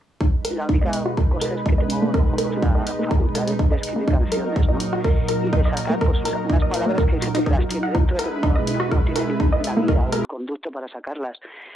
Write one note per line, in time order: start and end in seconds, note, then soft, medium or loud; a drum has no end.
0.21 4.04 G#3 medium
0.21 0.24 D#4 loud
0.21 7.91 D#4 medium
0.21 4.04 B4 medium
0.21 kick loud
0.45 0.53 A#4 medium
0.45 closed hi-hat loud
0.69 0.77 D#4 loud
0.69 kick loud
0.82 2.72 B2 medium
0.82 2.72 G#3 medium
0.82 2.72 D#4 medium
0.82 0.85 D#5 medium
0.93 closed hi-hat loud
1.06 1.11 F#4 medium
1.17 1.21 A#4 loud
1.17 kick loud
1.41 1.50 A#4 medium
1.41 closed hi-hat loud
1.66 1.74 D#4 loud
1.66 kick loud
1.78 1.81 D#5 medium
1.90 closed hi-hat loud
2.02 2.06 A#3 medium
2.14 2.17 A#4 loud
2.14 kick loud
2.38 2.47 A#4 medium
2.38 closed hi-hat loud
2.62 2.71 D#4 loud
2.62 kick loud
2.75 3.45 B2 medium
2.75 3.45 G#3 medium
2.75 3.45 D#4 medium
2.75 2.80 D#5 medium
2.87 closed hi-hat loud
2.99 3.02 A#3 medium
3.11 3.14 A#4 loud
3.11 kick loud
3.35 3.43 A#4 medium
3.35 closed hi-hat loud
3.48 3.54 B2 medium
3.48 3.54 G#3 medium
3.48 3.54 D#4 medium
3.48 closed hi-hat medium
3.59 3.67 D#4 loud
3.59 kick loud
3.72 3.77 D#5 medium
3.83 closed hi-hat loud
3.96 3.99 A#3 medium
4.08 7.91 F#3 medium
4.08 4.11 D#4 medium
4.08 7.91 A#4 medium
4.08 kick loud
4.32 4.40 A#4 medium
4.32 closed hi-hat loud
4.56 4.64 D#4 loud
4.56 kick loud
4.69 6.59 A#2 medium
4.69 6.59 F#3 medium
4.69 6.59 D#4 medium
4.69 4.72 D#5 medium
4.80 closed hi-hat loud
4.93 4.98 F#4 loud
5.04 5.08 A#4 loud
5.04 kick loud
5.28 5.37 A#4 medium
5.28 closed hi-hat loud
5.53 5.61 D#4 loud
5.53 kick loud
5.65 5.68 D#5 medium
5.77 closed hi-hat loud
5.90 5.93 A#3 medium
6.01 6.04 A#4 loud
6.01 kick loud
6.25 6.34 A#4 medium
6.25 closed hi-hat loud
6.50 6.58 D#4 loud
6.50 kick loud
6.62 7.32 A#2 medium
6.62 7.32 F#3 medium
6.62 7.32 D#4 medium
6.62 6.67 D#5 medium
6.74 closed hi-hat loud
6.86 6.89 A#3 medium
6.98 7.01 A#4 loud
6.98 kick loud
7.22 7.30 F#4 medium
7.22 closed hi-hat loud
7.35 7.41 A#2 medium
7.35 7.41 F#3 medium
7.35 7.40 D#4 loud
7.35 7.41 D#4 medium
7.35 closed hi-hat medium
7.46 7.52 D#4 loud
7.46 kick loud
7.59 7.64 F#4 medium
7.71 closed hi-hat loud
7.83 7.91 F#5 medium
7.95 10.25 G#3 medium
7.95 7.98 D#4 loud
7.95 10.25 E4 medium
7.95 9.86 B4 medium
7.95 kick loud
8.19 8.27 A#4 medium
8.19 closed hi-hat loud
8.43 8.51 D#4 loud
8.43 kick loud
8.56 10.25 B2 medium
8.56 10.25 G#3 medium
8.56 10.25 E4 medium
8.56 8.59 D#5 medium
8.67 closed hi-hat loud
8.80 8.85 F#4 loud
8.91 8.95 A#4 loud
8.91 kick loud
9.16 9.24 A#4 medium
9.16 closed hi-hat loud
9.40 9.48 D#4 loud
9.40 kick loud
9.52 9.56 D#5 medium
9.64 closed hi-hat loud
9.77 9.80 A#3 medium
9.88 9.92 A#4 loud
9.88 10.25 A#4 medium
9.88 kick loud
10.12 10.21 A#4 medium
10.12 closed hi-hat loud